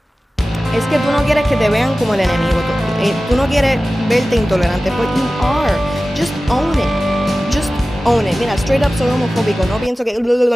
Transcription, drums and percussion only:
0.38 kick medium
0.38 closed hi-hat medium
0.65 closed hi-hat medium
0.91 closed hi-hat medium
1.18 kick medium
1.18 closed hi-hat medium
1.45 kick medium
1.45 closed hi-hat medium
1.71 closed hi-hat medium
1.98 closed hi-hat medium
2.24 kick medium
2.24 closed hi-hat medium
2.51 kick loud
2.51 closed hi-hat medium
2.78 closed hi-hat medium
3.04 snare medium
3.04 closed hi-hat medium
3.04 tambourine medium
3.31 kick medium
3.31 closed hi-hat medium
3.58 kick medium
3.58 closed hi-hat medium
3.85 closed hi-hat soft
4.10 snare medium
4.10 closed hi-hat medium
4.10 tambourine loud
4.37 kick medium
4.37 closed hi-hat medium
4.63 kick loud
4.63 closed hi-hat medium
4.89 closed hi-hat soft
5.16 snare loud
5.16 closed hi-hat medium
5.16 tambourine medium
5.42 kick medium
5.42 closed hi-hat medium
5.69 kick medium
5.69 closed hi-hat medium
5.96 closed hi-hat medium
6.22 snare loud
6.22 closed hi-hat medium
6.22 tambourine loud
6.48 kick medium
6.48 closed hi-hat medium
6.74 kick loud
6.74 closed hi-hat medium
7.00 closed hi-hat medium
7.27 snare medium
7.27 closed hi-hat medium
7.27 tambourine loud
7.53 kick medium
7.53 closed hi-hat medium
7.79 kick medium
7.79 closed hi-hat medium
8.06 closed hi-hat soft
8.31 snare loud
8.31 closed hi-hat medium
8.31 tambourine loud
8.58 kick medium
8.58 closed hi-hat medium
8.83 kick loud
8.83 crash medium
9.10 closed hi-hat medium
9.36 snare loud
9.36 closed hi-hat medium
9.36 tambourine loud
9.63 kick medium
9.63 closed hi-hat medium

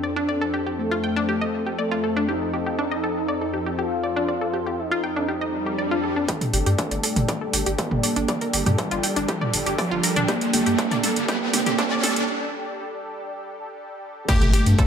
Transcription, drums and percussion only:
6.28 kick loud
6.28 closed hi-hat soft
6.28 mid tom soft
6.41 closed hi-hat soft
6.41 mid tom medium
6.54 open hi-hat loud
6.66 closed hi-hat soft
6.78 kick loud
6.78 closed hi-hat soft
6.78 mid tom soft
6.91 closed hi-hat soft
7.03 open hi-hat medium
7.16 closed hi-hat soft
7.16 mid tom medium
7.28 kick loud
7.28 closed hi-hat soft
7.28 mid tom soft
7.53 open hi-hat loud
7.66 closed hi-hat soft
7.78 kick loud
7.78 closed hi-hat soft
7.78 mid tom medium
7.91 mid tom medium
8.03 open hi-hat loud
8.16 closed hi-hat soft
8.28 kick loud
8.28 closed hi-hat soft
8.28 mid tom medium
8.41 closed hi-hat soft
8.53 open hi-hat loud
8.66 closed hi-hat soft
8.66 mid tom medium
8.78 kick loud
8.78 closed hi-hat soft
8.78 mid tom medium
8.91 closed hi-hat soft
9.03 open hi-hat loud
9.16 closed hi-hat soft
9.29 kick loud
9.29 closed hi-hat soft
9.29 mid tom medium
9.41 mid tom medium
9.54 open hi-hat loud
9.66 closed hi-hat soft
9.78 kick loud
9.78 open hi-hat medium
9.78 mid tom medium
10.04 open hi-hat loud
10.16 closed hi-hat soft
10.16 mid tom medium
10.28 kick loud
10.28 closed hi-hat soft
10.28 mid tom medium
10.41 closed hi-hat soft
10.54 open hi-hat loud
10.54 mid tom medium
10.66 closed hi-hat soft
10.79 kick loud
10.79 closed hi-hat soft
10.79 mid tom medium
10.91 closed hi-hat soft
10.91 mid tom medium
11.04 open hi-hat loud
11.04 mid tom medium
11.16 closed hi-hat soft
11.29 kick loud
11.29 closed hi-hat soft
11.29 mid tom medium
11.54 open hi-hat loud
11.54 mid tom medium
11.66 closed hi-hat soft
11.66 mid tom medium
11.79 kick loud
11.79 closed hi-hat soft
11.79 mid tom medium
12.04 open hi-hat loud
12.04 mid tom medium
12.16 closed hi-hat soft
14.29 kick loud
14.29 closed hi-hat soft
14.29 crash loud
14.41 closed hi-hat soft
14.41 mid tom medium
14.54 open hi-hat loud
14.66 closed hi-hat soft
14.79 kick loud
14.79 closed hi-hat soft

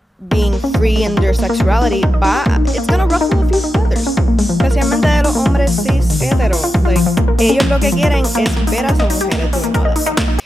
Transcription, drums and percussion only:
0.31 kick loud
0.53 open hi-hat medium
0.74 kick loud
0.96 open hi-hat medium
1.17 kick loud
1.39 open hi-hat loud
1.60 kick loud
1.82 open hi-hat medium
2.03 kick loud
2.24 open hi-hat loud
2.46 kick loud
2.67 open hi-hat loud
2.89 kick loud
3.10 open hi-hat loud
3.31 kick loud
3.53 open hi-hat medium
3.74 kick loud
3.96 open hi-hat loud
4.17 kick loud
4.39 open hi-hat medium
4.60 kick loud
4.81 open hi-hat loud
5.03 kick loud
5.24 open hi-hat loud
5.46 kick loud
5.67 open hi-hat loud
5.89 kick loud
6.10 open hi-hat loud
6.31 kick loud
6.53 open hi-hat loud
6.74 kick loud
6.96 open hi-hat loud
7.17 kick loud
7.17 closed hi-hat medium
7.39 open hi-hat loud
7.49 closed hi-hat medium
7.60 kick loud
7.60 snare loud
7.60 closed hi-hat medium
7.82 open hi-hat loud
7.92 closed hi-hat medium
8.03 kick loud
8.03 closed hi-hat medium
8.24 open hi-hat loud
8.35 closed hi-hat medium
8.46 kick loud
8.46 snare loud
8.46 closed hi-hat medium
8.57 snare soft
8.67 open hi-hat medium
8.78 closed hi-hat medium
8.89 kick loud
8.89 closed hi-hat medium
8.99 snare soft
9.10 open hi-hat medium
9.21 closed hi-hat medium
9.31 kick loud
9.31 snare loud
9.31 closed hi-hat medium
9.53 open hi-hat medium
9.64 closed hi-hat medium
9.74 kick loud
9.74 closed hi-hat medium
9.96 open hi-hat loud
10.07 closed hi-hat medium
10.17 kick loud
10.17 snare loud
10.17 closed hi-hat medium

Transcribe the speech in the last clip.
being free in their sexuality, but it's gonna ruffle a few feathers. Especialmente de los hombres cis hetero, like ellos lo que quieren es ver a esas mujeres doing all that stuff.